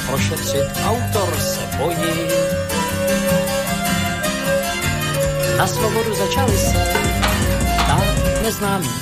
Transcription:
0.48 C#5
0.67 F5
1.23 D#5
1.42 C#5
1.60 F5
1.99 D#5
2.17 C#5
2.74 B4
2.92 C#5
3.48 C#5
3.67 F5
4.23 D#5
4.42 C#5
4.61 F5
4.98 D#5
5.17 C#5
5.74 B4
5.92 A#4
6.11 B4
6.48 A#1 C#5, closed hi-hat, crash
6.67 A#1 F5, closed hi-hat
6.86 closed hi-hat
6.95 cross-stick
7.04 A#1, closed hi-hat
7.23 D#5, clap, closed hi-hat
7.33 F2
7.42 A#1 C#5, closed hi-hat
7.60 A#1 F5, closed hi-hat
7.79 clap, closed hi-hat
7.89 A#2, closed hi-hat
7.98 G#1 D#5, closed hi-hat
8.16 G#1 C#5, closed hi-hat
8.36 closed hi-hat

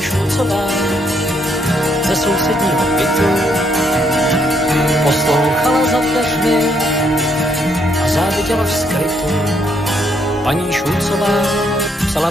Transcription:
Already playing: D#4 F#4 A#4 C#5 F5 G#5 A#5
1.06 F#5
7.36 G#4
9.24 C#5
10.18 D#5

